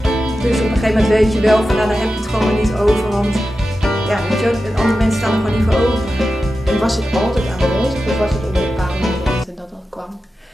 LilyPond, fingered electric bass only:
\new Staff \with { instrumentName = "Fingered electric bass" } { \clef bass \time 4/4 \key a \dorian \tempo 4 = 127 c,8. c,8. c,4 c,4 b,,8~ | b,,8. b,,8. b,,4 b,,4 fis,,8 | g,,8. g,,8. g,,4 g,,4 bes,,8 | c,8. c,8. c,4 c,4 b,,8 |
c,8. c,8. c,4 c,4 b,,8 | }